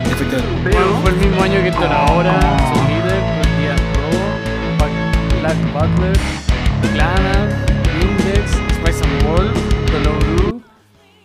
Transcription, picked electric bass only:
0, 0, Header, 1, 3, 480
1, 0, Start_track
1, 0, Key_signature, 4, "minor"
1, 0, Tempo, 677966
1, 511, Time_signature, 4, 2, 24, 8
1, 7440, End_track
2, 0, Start_track
2, 0, Title_t, "Picked electric bass"
2, 0, Program_c, 0, 34
2, 31, Note_on_c, 0, 28, 81
2, 191, Note_off_c, 0, 28, 0
2, 276, Note_on_c, 0, 28, 103
2, 434, Note_off_c, 0, 28, 0
2, 511, Note_on_c, 0, 33, 98
2, 671, Note_off_c, 0, 33, 0
2, 752, Note_on_c, 0, 33, 92
2, 912, Note_off_c, 0, 33, 0
2, 991, Note_on_c, 0, 33, 98
2, 1151, Note_off_c, 0, 33, 0
2, 1225, Note_on_c, 0, 33, 92
2, 1387, Note_off_c, 0, 33, 0
2, 1470, Note_on_c, 0, 33, 92
2, 1630, Note_off_c, 0, 33, 0
2, 1708, Note_on_c, 0, 33, 91
2, 1868, Note_off_c, 0, 33, 0
2, 1945, Note_on_c, 0, 33, 85
2, 2107, Note_off_c, 0, 33, 0
2, 2189, Note_on_c, 0, 33, 96
2, 2349, Note_off_c, 0, 33, 0
2, 2430, Note_on_c, 0, 33, 89
2, 2590, Note_off_c, 0, 33, 0
2, 2671, Note_on_c, 0, 33, 95
2, 2831, Note_off_c, 0, 33, 0
2, 2915, Note_on_c, 0, 33, 94
2, 3074, Note_off_c, 0, 33, 0
2, 3156, Note_on_c, 0, 33, 88
2, 3315, Note_off_c, 0, 33, 0
2, 3394, Note_on_c, 0, 33, 88
2, 3553, Note_off_c, 0, 33, 0
2, 3633, Note_on_c, 0, 33, 79
2, 3792, Note_off_c, 0, 33, 0
2, 3865, Note_on_c, 0, 33, 85
2, 4027, Note_off_c, 0, 33, 0
2, 4110, Note_on_c, 0, 33, 91
2, 4270, Note_off_c, 0, 33, 0
2, 4351, Note_on_c, 0, 25, 89
2, 4463, Note_off_c, 0, 25, 0
2, 4593, Note_on_c, 0, 28, 96
2, 4704, Note_off_c, 0, 28, 0
2, 4714, Note_on_c, 0, 25, 86
2, 4824, Note_off_c, 0, 25, 0
2, 4849, Note_on_c, 0, 25, 86
2, 4953, Note_off_c, 0, 25, 0
2, 4956, Note_on_c, 0, 25, 91
2, 5066, Note_off_c, 0, 25, 0
2, 5077, Note_on_c, 0, 30, 106
2, 5186, Note_off_c, 0, 30, 0
2, 5195, Note_on_c, 0, 25, 74
2, 5417, Note_off_c, 0, 25, 0
2, 5436, Note_on_c, 0, 25, 85
2, 5546, Note_off_c, 0, 25, 0
2, 5554, Note_on_c, 0, 25, 93
2, 5665, Note_off_c, 0, 25, 0
2, 5676, Note_on_c, 0, 25, 79
2, 5785, Note_off_c, 0, 25, 0
2, 5795, Note_on_c, 0, 25, 78
2, 5905, Note_off_c, 0, 25, 0
2, 5914, Note_on_c, 0, 25, 84
2, 6025, Note_off_c, 0, 25, 0
2, 6033, Note_on_c, 0, 25, 89
2, 6144, Note_off_c, 0, 25, 0
2, 6157, Note_on_c, 0, 25, 82
2, 6378, Note_off_c, 0, 25, 0
2, 6395, Note_on_c, 0, 27, 97
2, 6505, Note_off_c, 0, 27, 0
2, 6516, Note_on_c, 0, 25, 76
2, 6625, Note_off_c, 0, 25, 0
2, 6633, Note_on_c, 0, 25, 91
2, 6744, Note_off_c, 0, 25, 0
2, 6757, Note_on_c, 0, 25, 90
2, 6866, Note_off_c, 0, 25, 0
2, 6873, Note_on_c, 0, 25, 90
2, 6984, Note_off_c, 0, 25, 0
2, 6992, Note_on_c, 0, 28, 101
2, 7104, Note_off_c, 0, 28, 0
2, 7112, Note_on_c, 0, 25, 75
2, 7223, Note_off_c, 0, 25, 0
2, 7230, Note_on_c, 0, 25, 78
2, 7342, Note_off_c, 0, 25, 0
2, 7350, Note_on_c, 0, 25, 83
2, 7440, Note_off_c, 0, 25, 0
2, 7440, End_track
3, 0, Start_track
3, 0, Title_t, "Muted picked electric bass strokes"
3, 4473, Note_on_c, 9, 29, 42
3, 4544, Note_off_c, 9, 29, 0
3, 7440, End_track
0, 0, End_of_file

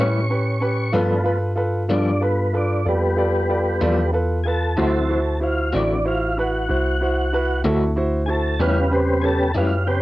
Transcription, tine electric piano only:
0, 0, Header, 1, 2, 480
1, 0, Start_track
1, 0, Tempo, 637823
1, 716, Time_signature, 12, 3, 24, 8
1, 7539, End_track
2, 0, Start_track
2, 0, Title_t, "Tine electric piano"
2, 0, Program_c, 0, 4
2, 0, Note_on_c, 0, 45, 83
2, 690, Note_off_c, 0, 45, 0
2, 704, Note_on_c, 0, 43, 72
2, 1408, Note_off_c, 0, 43, 0
2, 1426, Note_on_c, 0, 43, 84
2, 2129, Note_off_c, 0, 43, 0
2, 2150, Note_on_c, 0, 41, 76
2, 2851, Note_off_c, 0, 41, 0
2, 2874, Note_on_c, 0, 40, 89
2, 3573, Note_off_c, 0, 40, 0
2, 3591, Note_on_c, 0, 38, 79
2, 4291, Note_off_c, 0, 38, 0
2, 4317, Note_on_c, 0, 33, 91
2, 5014, Note_off_c, 0, 33, 0
2, 5037, Note_on_c, 0, 36, 82
2, 5734, Note_off_c, 0, 36, 0
2, 5750, Note_on_c, 0, 38, 90
2, 6450, Note_off_c, 0, 38, 0
2, 6469, Note_on_c, 0, 40, 76
2, 7169, Note_off_c, 0, 40, 0
2, 7187, Note_on_c, 0, 42, 92
2, 7539, Note_off_c, 0, 42, 0
2, 7539, End_track
0, 0, End_of_file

